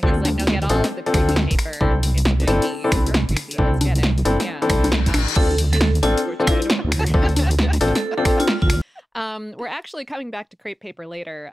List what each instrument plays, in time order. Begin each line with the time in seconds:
0.03 wobble bass D2, grand piano C4 D4 F4 A4, kick
0.25 open hi-hat, high conga
0.40 closed hi-hat
0.47 snare
0.62 closed hi-hat
0.69 wobble bass A1, grand piano C4 D4 F4 A4, open hi-hat
0.84 snare, closed hi-hat
1.06 grand piano C4 D4 F4 A4, closed hi-hat
1.14 wobble bass D2, grand piano C4 D4 F4 A4, finger snap, kick, open hi-hat
1.29 closed hi-hat, high conga
1.36 snare
1.51 wobble bass D1, kick, closed hi-hat
1.59 finger snap, open hi-hat
1.73 closed hi-hat
1.81 wobble bass C2, grand piano C4 D4 E4 A4, kick
2.03 open hi-hat
2.18 closed hi-hat
2.25 snare
2.40 closed hi-hat
2.47 wobble bass G1, grand piano C4 D4 E4 A4, open hi-hat
2.62 closed hi-hat
2.84 grand piano C4 D4 E4 A4
2.92 wobble bass C2, grand piano C4 D4, finger snap, kick, open hi-hat
3.06 closed hi-hat
3.14 snare
3.29 wobble bass G1, closed hi-hat
3.37 finger snap, open hi-hat
3.51 closed hi-hat
3.58 wobble bass C2, grand piano C4 D4 E4 A4, kick
3.81 open hi-hat, high conga
3.95 closed hi-hat
4.03 snare
4.18 closed hi-hat
4.25 wobble bass G1, grand piano C4 D4 E4 A4, open hi-hat
4.40 snare, closed hi-hat
4.47 reverse cymbal
4.62 grand piano C4 D4 E4 A4, closed hi-hat
4.69 wobble bass C2, grand piano C4 D4 E4 A4, finger snap, kick, open hi-hat
4.84 closed hi-hat, high conga
4.92 snare
5.06 kick, closed hi-hat
5.14 wobble bass A1, finger snap, open hi-hat, high conga
5.28 closed hi-hat
5.36 wobble bass D2, grand piano C4 D4 F4 A4, vibraphone A4, kick, crash
5.51 closed hi-hat
5.58 open hi-hat
5.73 vibraphone A4, closed hi-hat
5.81 snare
5.95 closed hi-hat
6.03 wobble bass A1, grand piano C4 D4 F4 A4, vibraphone F4, open hi-hat
6.18 closed hi-hat
6.40 grand piano C4 D4 F4 A4
6.47 grand piano C4 D4 F4 A4, vibraphone E4, finger snap, kick, open hi-hat
6.62 closed hi-hat
6.70 snare
6.84 wobble bass D2
6.92 finger snap, open hi-hat
7.06 closed hi-hat
7.14 wobble bass D2, grand piano C4 D4 F4 A4, kick
7.29 closed hi-hat
7.36 open hi-hat, high conga
7.51 closed hi-hat
7.59 snare
7.73 closed hi-hat
7.81 wobble bass A1, grand piano C4 D4 F4 A4, open hi-hat
7.95 vibraphone A4, snare, closed hi-hat
8.17 grand piano C4 D4 F4 A4, vibraphone A4
8.25 grand piano C4 D4 F4 A4, finger snap, kick, open hi-hat
8.40 vibraphone F4, closed hi-hat, high conga
8.48 snare
8.62 wobble bass D2, vibraphone F4, kick
8.70 finger snap, open hi-hat